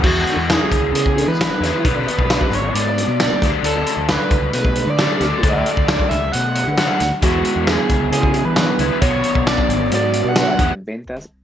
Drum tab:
CC |x---------------|----------------|----------------|----------------|
HH |--x-x-x-x-x-x-x-|x-x-x-x-x-x-x-x-|x-x-x-x-x-x-x-x-|x-x-x-x-x-x-x-x-|
SD |----o-------o-o-|----o-------o-o-|----o-------o-o-|----o-------o-o-|
BD |o-----o--o------|o--o-o--------o-|------o--o------|o--o-o----------|

CC |----------------|----------------|
HH |x-x-x-x-x-x-x-x-|x-x-x-x-x-x-x-x-|
SD |----o-------o---|----o-------o---|
BD |o-----o--o------|o--o-o--------o-|